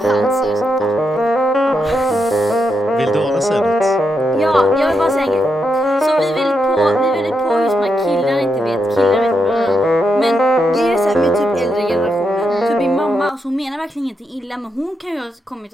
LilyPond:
\new Staff \with { instrumentName = "Bassoon" } { \clef bass \time 3/4 \key aes \major \tempo 4 = 81 aes,16 c'16 aes,16 c'16 aes,16 ees16 bes16 c'16 des'16 ees16 c'16 bes16 | aes,16 bes16 aes,16 bes16 aes,16 des16 aes16 bes16 g16 ees16 c16 aes,16 | g,16 des'16 g,16 des'16 g,16 ees16 c'16 des'16 ees'16 ees16 des'16 c'16 | aes,16 c'16 aes,16 c'16 bes16 aes16 g16 f16 des16 c16 bes,16 aes,16 |
g,16 bes16 g,16 bes16 g,16 e16 aes16 bes16 c'16 e16 bes16 aes16 | f,16 aes16 f,16 aes16 f,16 f16 g16 aes16 bes16 f16 aes16 g16 | }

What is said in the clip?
anser som, ja, jag vet inte. ja. Vill Dona säga något? Ja, jag vill bara säga en grej. Så vi är väldigt på, vi är väldigt på just med att killar inte vet, killar vet inte. Mm. Men grejen är så här, med typ äldre generationen. Typ min mamma, alltså hon menar verkligen ingenting illa men hon kan ju ha kommit